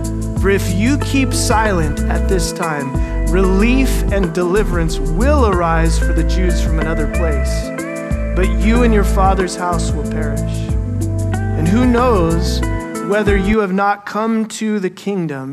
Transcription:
0.00 0.31 A1 medium
0.04 0.14 A3 medium
0.04 shaker medium
0.22 shaker soft
0.36 1.60 G1 loud
0.36 0.53 A3 medium
0.36 kick loud
0.36 shaker soft
0.69 0.85 E3 medium
0.69 shaker medium
0.86 shaker soft
1.01 1.47 A4 medium
1.01 shaker soft
1.18 1.32 B3 medium
1.33 1.49 E4 loud
1.33 shaker medium
1.50 2.62 B4 loud
1.50 kick loud
1.50 shaker soft
1.65 1.91 D1 loud
1.65 1.75 A3 medium
1.65 cross-stick medium
1.65 shaker soft
1.83 shaker soft
1.97 2.31 B1 medium
1.97 2.14 A3 loud
1.97 shaker medium
2.15 shaker soft
2.29 2.43 G1 medium
2.29 2.46 E3 medium
2.29 shaker soft
2.48 shaker soft
2.63 3.46 B4 loud
2.63 shaker medium
2.79 2.93 B3 medium
2.79 shaker soft
2.94 4.18 G1 medium
2.94 3.10 E4 loud
2.94 kick loud
2.94 shaker soft
3.26 3.36 A3 medium
3.26 shaker medium
3.44 3.59 A4 medium
3.44 shaker soft
3.58 3.75 A3 medium
3.58 5.16 G4 medium
3.58 shaker soft
3.91 4.07 E3 medium
3.91 shaker medium
4.08 kick loud
4.08 shaker soft
4.23 cross-stick medium
4.23 shaker soft
4.40 4.54 B3 medium
4.40 shaker soft
4.55 5.21 D1 medium
4.55 4.72 E3 medium
4.55 shaker medium
4.73 kick loud
4.73 shaker soft
4.88 5.04 G4 medium
4.88 shaker soft
5.05 5.19 E3 medium
5.05 shaker soft
5.20 5.46 D2 medium
5.20 5.35 A3 medium
5.20 shaker medium
5.38 shaker soft
5.53 6.76 A1 loud
5.53 5.69 E3 medium
5.53 6.01 B4 medium
5.53 kick loud
5.53 shaker soft
5.86 shaker medium
6.02 6.16 C4 medium
6.02 6.48 C5 loud
6.02 shaker soft
6.17 6.33 E4 medium
6.17 shaker soft
6.49 6.59 A3 medium
6.49 6.82 D5 medium
6.49 shaker medium
6.66 kick loud
6.66 shaker soft
6.81 7.07 E1 loud
6.81 6.98 A3 loud
6.81 7.11 E5 loud
6.81 cross-stick medium
6.81 shaker soft
6.99 shaker soft
7.13 7.48 C2 loud
7.13 7.30 E3 medium
7.13 7.78 E5 loud
7.13 shaker medium
7.32 shaker soft
7.46 7.59 A1 medium
7.46 shaker soft
7.63 7.77 C4 medium
7.63 shaker soft
7.78 7.94 E4 medium
7.78 8.43 D5 loud
7.78 shaker medium
7.96 shaker soft
8.11 9.34 A1 loud
8.11 8.20 A3 medium
8.11 kick loud
8.11 shaker soft
8.43 8.59 A3 loud
8.43 8.52 C5 medium
8.43 shaker medium
8.61 shaker soft
8.75 8.91 E3 medium
8.75 10.32 A4 medium
8.75 shaker soft
9.08 shaker medium
9.24 9.38 C4 medium
9.24 kick loud
9.24 shaker soft
9.40 9.56 E4 loud
9.40 cross-stick medium
9.40 shaker soft
9.58 shaker soft
9.71 10.63 A1 medium
9.71 9.81 A3 medium
9.71 shaker medium
9.89 kick loud
9.89 shaker soft
10.04 10.20 A3 loud
10.04 shaker soft
10.22 shaker soft
10.36 10.53 E3 medium
10.36 shaker medium
10.54 shaker soft
10.69 11.93 G1 loud
10.69 kick loud
10.69 shaker soft
10.86 10.99 B3 medium
11.01 11.17 E4 loud
11.01 shaker medium
11.19 shaker soft
11.33 11.43 A3 medium
11.33 11.84 G4 medium
11.33 shaker soft
11.65 11.82 A3 loud
11.65 shaker medium
11.83 12.58 A4 loud
11.83 kick loud
11.83 shaker soft
11.98 12.23 D1 loud
11.98 12.14 E3 medium
11.98 cross-stick medium
11.98 shaker soft
12.15 shaker soft
12.30 12.63 B1 loud
12.30 shaker medium
12.47 12.61 B3 medium
12.47 shaker soft
12.62 12.75 G1 medium
12.62 12.78 E4 loud
12.62 12.96 B4 loud
12.62 shaker soft
12.80 shaker soft
12.94 13.04 A3 medium
12.94 13.27 A4 loud
12.94 shaker medium
13.12 shaker soft
13.26 13.54 G1 loud
13.26 13.43 A3 medium
13.26 13.54 G4 medium
13.26 kick loud
13.26 shaker soft
13.44 shaker soft

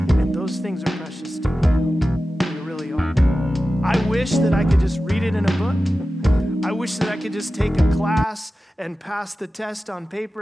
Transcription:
0.00 0.11 E3 medium
0.00 0.09 G#3 medium
0.00 0.10 B3 medium
0.00 0.11 C#4 loud
0.08 0.22 E1 loud
0.08 1.55 F#3 medium
0.08 1.55 G#3 medium
0.08 1.56 B3 medium
0.08 1.56 D#4 medium
0.08 kick loud
0.08 closed hi-hat medium
0.48 closed hi-hat medium
0.86 snare loud
0.86 closed hi-hat medium
1.06 closed hi-hat soft
1.25 closed hi-hat medium
1.44 1.63 E1 medium
1.62 1.76 C#2 medium
1.62 3.09 E3 medium
1.62 3.09 G#3 medium
1.62 3.10 B3 medium
1.62 3.10 D#4 medium
1.62 kick loud
1.62 closed hi-hat medium
2.01 2.14 B1 loud
2.01 closed hi-hat medium
2.40 snare loud
2.40 closed hi-hat medium
2.79 closed hi-hat medium
2.98 3.10 E2 medium
3.16 4.21 B1 medium
3.16 4.24 D#3 medium
3.16 4.25 F#3 medium
3.16 4.25 A#3 medium
3.16 4.26 C#4 medium
3.16 kick loud
3.16 closed hi-hat medium
3.55 closed hi-hat medium
3.94 snare loud
3.94 closed hi-hat medium
4.14 closed hi-hat soft
4.31 6.16 E3 loud
4.31 6.17 G#3 medium
4.31 6.18 B3 medium
4.31 6.18 C#4 loud
4.31 closed hi-hat medium
4.52 4.71 F#1 medium
4.71 4.84 C#2 medium
4.71 kick loud
4.71 closed hi-hat medium
5.09 5.95 F#2 medium
5.09 closed hi-hat medium
5.48 snare loud
5.48 closed hi-hat medium
5.86 closed hi-hat medium
6.23 6.38 E1 loud
6.23 7.70 F#3 medium
6.23 7.71 G#3 medium
6.23 7.71 B3 medium
6.23 7.72 D#4 medium
6.23 kick loud
6.23 closed hi-hat medium
6.63 closed hi-hat medium
7.01 snare loud
7.01 closed hi-hat medium
7.21 closed hi-hat soft
7.40 closed hi-hat medium
7.60 7.79 E1 medium
7.77 7.91 C#2 medium
7.77 8.24 E3 medium
7.77 8.24 G#3 medium
7.77 8.24 B3 medium
7.77 8.24 D#4 medium
7.77 kick loud
7.77 closed hi-hat medium
8.17 8.24 B1 loud
8.17 closed hi-hat medium

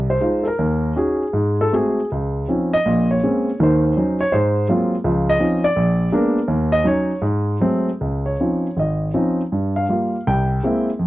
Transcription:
0.00 0.17 C2 medium
0.10 0.44 C5 medium
0.21 0.47 G#3 medium
0.21 0.47 D#4 medium
0.21 0.48 F4 medium
0.43 0.45 A4 medium
0.47 0.94 A#4 medium
0.59 0.91 D#2 medium
0.96 1.22 C#4 soft
0.96 1.22 D#4 soft
0.96 1.22 F#4 medium
0.96 1.56 G#4 medium
1.33 1.67 G#2 medium
1.61 1.73 A4 medium
1.72 1.99 G#3 soft
1.72 1.99 A3 soft
1.72 1.99 C4 soft
1.72 1.99 F#4 medium
1.72 2.10 G#4 medium
2.12 2.44 C#2 medium
2.48 2.74 F3 soft
2.48 2.74 C4 soft
2.48 2.75 C#4 soft
2.48 2.75 D#4 soft
2.73 3.08 D#5 medium
2.86 3.18 A#1 medium
2.86 3.18 A#2 medium
3.11 3.57 C#5 medium
3.23 3.49 G#3 soft
3.23 3.49 A#3 soft
3.23 3.49 C4 soft
3.23 3.49 C#4 medium
3.60 3.92 D#2 medium
3.60 3.92 D#3 medium
3.60 4.18 C5 medium
3.97 4.22 F#3 medium
3.97 4.22 C#4 soft
3.97 4.22 D#4 medium
4.21 4.33 C#5 medium
4.32 4.65 G#2 medium
4.32 4.66 C5 medium
4.68 4.94 F#3 medium
4.68 4.94 G#3 medium
4.68 4.94 A#3 soft
4.68 4.94 C4 soft
4.68 4.94 F4 medium
5.04 5.36 C#2 medium
5.04 5.36 F3 medium
5.29 5.62 D#5 medium
5.40 5.65 F3 medium
5.40 5.65 C4 soft
5.40 5.65 C#4 soft
5.40 5.65 D#4 medium
5.64 6.10 D5 medium
5.76 6.08 A#1 medium
6.12 6.38 G#3 medium
6.12 6.38 A#3 soft
6.12 6.38 B3 medium
6.12 6.38 D4 medium
6.12 6.69 A#4 medium
6.48 6.80 D#2 medium
6.72 6.85 D#5 medium
6.84 7.10 F#3 medium
6.84 7.11 C#4 soft
6.84 7.11 D#4 medium
6.84 7.21 C#5 medium
7.22 7.56 G#2 medium
7.60 7.88 F#3 medium
7.60 7.89 G#3 medium
7.60 7.89 A3 soft
7.60 7.89 C4 medium
8.01 8.34 C#2 medium
8.26 8.74 C#5 medium
8.40 8.66 F3 soft
8.40 8.66 C4 soft
8.40 8.66 C#4 soft
8.40 8.66 D#4 soft
8.77 9.09 G#1 medium
8.77 9.36 D#5 medium
9.14 9.40 F3 medium
9.14 9.40 C4 soft
9.14 9.40 C#4 soft
9.14 9.41 D#4 medium
9.52 9.84 G2 medium
9.76 10.23 F5 medium
9.89 10.15 G3 soft
9.89 10.15 A#3 soft
9.89 10.15 F4 medium
10.27 10.59 C2 medium
10.27 10.84 G5 medium
10.64 10.89 G#3 medium
10.64 10.89 A#3 medium
10.64 10.89 C4 medium
10.64 10.89 E4 medium
10.99 11.07 F2 medium

